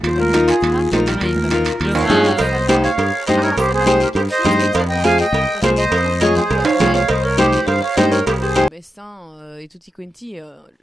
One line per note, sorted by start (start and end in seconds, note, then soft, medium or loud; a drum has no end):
0.03 0.51 D#2 medium
0.03 0.17 F4 medium
0.03 0.19 C5 medium
0.03 high conga soft
0.03 high timbale medium
0.03 long guiro medium
0.18 0.46 F4 medium
0.18 0.50 A#4 medium
0.18 high conga medium
0.33 0.54 D#4 medium
0.33 0.54 F4 medium
0.33 0.54 A#4 medium
0.33 high conga medium
0.33 high timbale medium
0.33 short guiro medium
0.48 0.89 F4 medium
0.48 0.89 G#4 medium
0.48 high timbale medium
0.48 short guiro medium
0.62 0.86 D#2 loud
0.62 high conga soft
0.62 high timbale medium
0.62 long guiro medium
0.91 1.15 A#1 medium
0.91 1.13 D#4 medium
0.91 0.99 F4 medium
0.91 1.13 F4 medium
0.91 1.14 A#4 medium
0.91 0.99 C5 medium
0.91 high conga medium
0.91 high timbale medium
0.91 low timbale medium
0.91 short guiro medium
1.06 1.22 G4 medium
1.06 1.21 A#4 medium
1.06 high timbale medium
1.06 short guiro medium
1.21 1.69 D#2 medium
1.21 2.07 F4 medium
1.21 2.06 A#4 medium
1.21 high conga soft
1.21 high timbale medium
1.21 long guiro medium
1.36 high conga medium
1.50 1.72 D#4 medium
1.50 1.72 F4 medium
1.50 1.72 A#4 medium
1.50 high conga medium
1.50 high timbale medium
1.50 short guiro medium
1.65 high timbale medium
1.65 short guiro medium
1.80 2.04 D#2 loud
1.80 high conga soft
1.80 high timbale medium
1.80 long guiro medium
1.95 2.36 C#5 medium
1.95 2.41 F5 loud
1.95 high timbale loud
2.09 2.33 G2 medium
2.09 2.30 D#4 medium
2.09 2.31 F4 medium
2.09 2.31 G#4 medium
2.09 high conga medium
2.09 low conga medium
2.09 low timbale medium
2.09 short guiro medium
2.24 low timbale medium
2.24 short guiro medium
2.39 2.87 C2 medium
2.39 2.67 C5 medium
2.39 2.67 D#5 loud
2.39 cowbell loud
2.39 high conga soft
2.39 long guiro medium
2.68 2.89 D#4 medium
2.68 2.75 G4 medium
2.68 2.90 G4 medium
2.68 2.75 C5 medium
2.68 2.90 C5 medium
2.68 cowbell medium
2.68 high conga medium
2.68 short guiro medium
2.84 3.25 C#5 medium
2.84 3.25 F5 medium
2.84 short guiro medium
2.98 3.10 G2 loud
2.98 cowbell medium
2.98 high conga soft
2.98 long guiro medium
3.27 3.52 G2 medium
3.27 3.49 D#4 medium
3.27 3.49 G4 medium
3.27 3.41 C5 medium
3.27 3.49 C5 medium
3.27 3.43 D#5 medium
3.27 cowbell medium
3.27 high conga medium
3.27 short guiro medium
3.42 3.56 A#4 medium
3.42 3.56 C#5 medium
3.42 short guiro medium
3.57 4.04 C2 medium
3.57 3.71 G4 medium
3.57 3.72 C5 medium
3.57 cowbell loud
3.57 high conga soft
3.57 long guiro medium
3.73 4.00 G#4 medium
3.73 4.03 C5 medium
3.86 4.07 D#4 medium
3.86 4.07 G4 medium
3.86 4.07 C5 medium
3.86 cowbell medium
3.86 high conga medium
3.86 short guiro medium
4.00 4.09 G4 medium
4.00 4.09 A#4 medium
4.00 short guiro medium
4.15 4.27 G2 loud
4.15 4.22 G4 medium
4.15 4.22 C5 medium
4.15 cowbell medium
4.15 high conga soft
4.15 long guiro medium
4.31 4.72 C5 medium
4.31 4.76 D#5 loud
4.45 4.68 G2 medium
4.45 4.65 D#4 medium
4.45 4.66 G4 medium
4.45 4.66 C5 medium
4.45 cowbell medium
4.45 high conga medium
4.45 low conga medium
4.45 low timbale medium
4.45 short guiro medium
4.59 short guiro medium
4.74 5.22 F2 loud
4.74 4.81 C5 medium
4.74 4.81 F5 loud
4.74 cowbell loud
4.74 high conga soft
4.74 long guiro medium
4.89 5.03 D#5 medium
4.89 5.03 G5 loud
5.04 5.25 F4 medium
5.04 5.25 G#4 medium
5.04 5.25 C5 medium
5.04 5.18 F5 medium
5.04 5.18 G#5 loud
5.04 cowbell medium
5.04 high conga medium
5.04 short guiro medium
5.18 5.61 D#5 medium
5.18 5.60 G5 loud
5.18 short guiro medium
5.33 5.45 C2 loud
5.33 cowbell medium
5.33 high conga soft
5.33 long guiro medium
5.62 5.86 C2 medium
5.62 5.83 F4 medium
5.62 5.83 G#4 medium
5.62 5.69 C5 medium
5.62 5.83 C5 medium
5.62 5.69 F5 medium
5.62 cowbell medium
5.62 high conga medium
5.62 low timbale medium
5.62 short guiro medium
5.76 6.19 C5 medium
5.76 6.23 D#5 loud
5.76 short guiro medium
5.92 6.39 F2 medium
5.92 cowbell loud
5.92 high conga soft
5.92 long guiro medium
6.21 6.42 F4 medium
6.21 6.35 G#4 medium
6.21 6.42 G#4 medium
6.21 6.35 C#5 loud
6.21 6.42 D#5 medium
6.21 cowbell medium
6.21 high conga medium
6.21 short guiro medium
6.35 6.63 G#4 medium
6.35 6.66 C5 loud
6.35 low conga medium
6.35 short guiro medium
6.50 6.62 C2 loud
6.50 cowbell medium
6.50 high conga soft
6.50 long guiro medium
6.64 6.93 C5 medium
6.64 6.92 C#5 medium
6.64 6.92 F5 loud
6.64 high timbale loud
6.79 7.04 C2 medium
6.79 7.01 F4 medium
6.79 7.01 G#4 medium
6.79 7.01 C5 medium
6.79 cowbell medium
6.79 high conga medium
6.79 low conga medium
6.79 low timbale medium
6.79 short guiro medium
6.94 7.08 C#5 medium
6.94 7.10 F5 loud
6.94 low timbale medium
6.94 short guiro medium
7.08 7.56 C2 loud
7.08 7.23 C5 medium
7.08 7.23 D#5 medium
7.08 cowbell loud
7.08 high conga soft
7.08 long guiro medium
7.22 7.37 A#4 medium
7.22 7.38 A#4 medium
7.22 7.37 C#5 medium
7.38 7.59 D#4 medium
7.38 7.59 G4 medium
7.38 7.66 G4 medium
7.38 7.66 C5 medium
7.38 7.59 C5 medium
7.38 cowbell medium
7.38 high conga medium
7.38 short guiro medium
7.53 short guiro medium
7.67 7.79 G2 loud
7.67 7.81 C5 medium
7.67 7.80 F5 medium
7.67 cowbell medium
7.67 high conga soft
7.67 long guiro medium
7.82 7.96 C#5 medium
7.82 7.96 F5 medium
7.96 8.21 G2 medium
7.96 8.18 D#4 medium
7.96 8.18 G4 medium
7.96 8.11 C5 medium
7.96 8.18 C5 medium
7.96 8.12 D#5 medium
7.96 cowbell medium
7.96 high conga medium
7.96 low timbale medium
7.96 short guiro medium
8.11 8.25 A#4 medium
8.11 8.26 A#4 medium
8.11 8.25 C#5 medium
8.11 short guiro medium
8.26 8.68 C2 medium
8.26 8.33 G4 medium
8.26 8.34 G4 medium
8.26 8.32 C5 medium
8.26 cowbell loud
8.26 high conga soft
8.26 long guiro medium
8.41 8.68 G4 medium
8.41 8.68 G#4 medium
8.41 8.68 C5 medium
8.55 8.68 D#4 medium
8.55 8.68 G4 medium
8.55 8.68 C5 medium
8.55 cowbell medium
8.55 high conga medium
8.55 short guiro medium